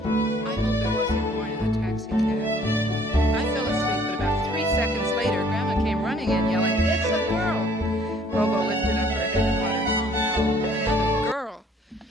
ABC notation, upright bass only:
X:1
M:2/4
L:1/8
Q:"Swing" 1/4=116
K:D
V:1 name="Upright bass" clef=bass
D,, z A,,,2 | D,, z A,,,2 | D,, z A,,,2 | D,, z A,,,2 |
G,,, z D,,2 | G,,, z D,,2 | A,,, z E,,2 | A,,, z E,,2 |
F,,, z C,,2 | F,,, z C,,2 | D,, z A,,,2 |]